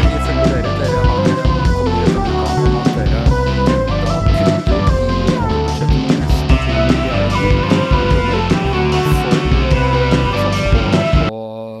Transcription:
<<
  \new Staff \with { instrumentName = "Analog synth lead" } { \time 4/4 \key c \major \tempo 4 = 148 e''4. d''8 b'8. c''8. b'8~ | b'8 a'8 g'8 fis'8 fis'4. r8 | b'4 c''8 d''8 e''4. d''8 | c''4 a'4. r4. |
e''4. d''8 b'8. c''8. b'8~ | b'8 a'8 g'8 fis'8 fis'4. r8 | b'4. d''4 r8 e''4 | }
  \new Staff \with { instrumentName = "Overdriven electric guitar" } { \time 4/4 \key c \major r8 <c g c' e'>8 r8 <d f b f'>8 r8 <d f b f'>8 r8 <d f b f'>8 | r8 <f a c' f'>8 r8 <d a c' fis'>8 r8 <d a c' fis'>8 r8 <d a c' fis'>8 | r8 <c g c' e'>8 r8 <d f b f'>8 r8 <d f b f'>8 r8 <d f b f'>8 | r8 <f a c' f'>8 r8 <d a c' fis'>8 r8 <d a c' fis'>8 r8 <d a c' fis'>8 |
r8 <c g c' e'>8 r8 <d f b f'>8 r8 <d f b f'>8 r8 <d f b f'>8 | r8 <f a c' f'>8 r8 <d a c' fis'>8 r8 <d a c' fis'>8 r8 <d a c' fis'>8 | r8 <c g c' e'>8 r8 <d f b d'>8 r8 <d f b d'>8 r8 <d f b d'>8 | }
  \new Staff \with { instrumentName = "Overdriven electric guitar" } { \clef bass \time 4/4 \key c \major r1 | r1 | r1 | r1 |
c8 b8 g'8 g,8 g8 f8 g8 f8 | f8 a8 e'8 d8 a8 d8 a8 d8 | c8 g8 g'8 g,8 g8 f8 g8 f8 | }
  \new Staff \with { instrumentName = "Picked electric bass" } { \clef bass \time 4/4 \key c \major c,4~ c,16 aes,,16 g,,8. g,,8 g,8 r16 d,16 c,16 | f,,4~ f,,16 f,,16 d,8. d8 r8 c,8. | c,4~ c,16 a,,16 g,,8. g,,8 g,8 r16 d,16 g,16 | f,,4~ f,,16 f,,16 d,8. d8 r8 d,8. |
c,4~ c,16 a,,16 g,,8. g,,8 g,8 r16 d,16 g,,16 | f,,4~ f,,16 c,16 d,8. d8 r8 b,,8. | c,4~ c,16 aes,,16 g,,8. g,,8 g,8 r16 d,16 g,16 | }
  \new DrumStaff \with { instrumentName = "Drums" } \drummode { \time 4/4 <hho bd>4 <hho sn>4 hho8 bd8 <hho sn>16 sn16 bd8 | <hho bd>4 <hho sn>4 hho8 bd8 <hho sn>16 sn16 bd8 | <hho bd>4 <hho sn>4 hho8 bd8 <hho sn>16 sn16 bd8 | <hho bd>4 <hho sn>4 hho8 bd8 <hho sn>16 sn16 bd8 |
<hho bd>4 <hho sn>4 hho8 bd8 <hho sn>8 bd8 | <hho bd>4 <hho sn>4 hho8 bd8 <hho sn>8 bd8 | <hho bd>4 <hho sn>4 hho8 bd8 <hho sn>16 sn16 bd8 | }
>>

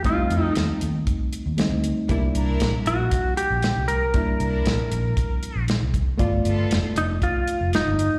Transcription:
<<
  \new Staff \with { instrumentName = "Electric slide guitar" } { \time 4/4 \key c \mixolydian \tempo 4 = 117 f'4 r2. | r4. fis'4 g'4 bes'8~ | bes'2. r4 | r4. ees'8 f'4 ees'4 | }
  \new Staff \with { instrumentName = "String section" } { \time 4/4 \key c \mixolydian <ees' g' c''>16 r16 <ees' g' a'>4 r2 r8 | <d' e' bes'>16 r16 <d' e' bes'>4 r2 r8 | <d' e' bes'>16 r16 <d' e' bes'>4 r2 r8 | <b f' a'>16 r16 <b f' a'>4 r2 r8 | }
  \new Staff \with { instrumentName = "Reed electric piano" } { \time 4/4 \key c \mixolydian <g a c' ees'>2. <g a c' ees'>4 | <g bes d' e'>1 | <g bes d' e'>1 | <a b f' d''>1 | }
  \new Staff \with { instrumentName = "Fingered electric bass" } { \clef bass \time 4/4 \key c \mixolydian r8 f,8 ees,16 r16 ees,8 r8. ees,8 d,8 r16 | c,8 c,8 bes,,16 r16 bes,,8 r8. bes,,8 c,8 r16 | r8 c,8 bes,,16 r16 bes,,8 r8. bes,,8 c,8 r16 | g,,8 g,,8 f,,16 r16 f,,8 r8. f,,8 g,,8 r16 | }
  \new DrumStaff \with { instrumentName = "Drums" } \drummode { \time 4/4 <hh bd>8 hh8 <hh sn>8 hh8 <hh bd>8 hh8 <hh sn>8 hh8 | <hh bd>8 hh8 <hh sn>8 hh8 <hh bd>8 hh8 <hh sn>8 hh8 | <hh bd>8 hh8 <hh sn>8 hh8 <hh bd>8 hh8 <hh sn>8 <hh bd>8 | <hh bd>8 hh8 <hh sn>8 hh8 <hh bd>8 hh8 <hh sn>8 hh8 | }
>>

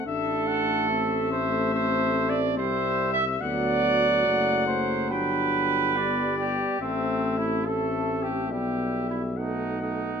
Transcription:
<<
  \new Staff \with { instrumentName = "Trumpet" } { \time 4/4 \key a \dorian \tempo 4 = 71 e''8 fis''8 e''2 e''4 | fis''2 g''4 d''4 | e''4 e''4 e''4 fis''4 | }
  \new Staff \with { instrumentName = "Trumpet" } { \time 4/4 \key a \dorian a'4. c''8 \tuplet 3/2 { c''4 d''8 c''4 e''8 } | d''4. c''8 b'4. g'8 | \tuplet 3/2 { c'4 e'8 a'4 g'8 g'4 e'8 } dis'8 dis'8 | }
  \new Staff \with { instrumentName = "French horn" } { \time 4/4 \key a \dorian d'4 c'2. | b4 a4 d'4 b4 | c'4 c'4 b4 b4 | }
  \new Staff \with { instrumentName = "Trombone" } { \clef bass \time 4/4 \key a \dorian a2. g4 | fis2. g4 | a4 a4 g4 a4 | }
  \new Staff \with { instrumentName = "Bass trombone" } { \clef bass \time 4/4 \key a \dorian a,,2. c,4 | d,4 fis,,4 g,,2 | a,,2 b,,2 | }
>>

